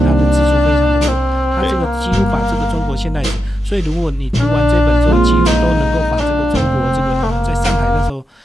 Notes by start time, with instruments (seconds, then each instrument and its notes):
Already playing: upright bass C2, grand piano D#3 G3 A#3 C4 D4 F5, tenor saxophone D4
1.01 brush sweep, snare, hi-hat pedal
1.08 tenor saxophone C4
1.85 tenor saxophone A#3
2.11 upright bass G1, brush sweep, snare
3.23 brush sweep, snare, hi-hat pedal
4.33 upright bass A#1, brush sweep, snare
4.40 tenor saxophone D4
5.06 grand piano F3 G#3 A#3
5.11 grand piano C4 F4, tenor saxophone F4
5.45 tenor saxophone D#4, brush sweep, snare, hi-hat pedal
6.17 tenor saxophone D4, snare
6.54 upright bass F1, tenor saxophone C4, brush sweep, snare
7.24 tenor saxophone A3
7.30 tenor saxophone A#3
7.64 brush sweep, snare, hi-hat pedal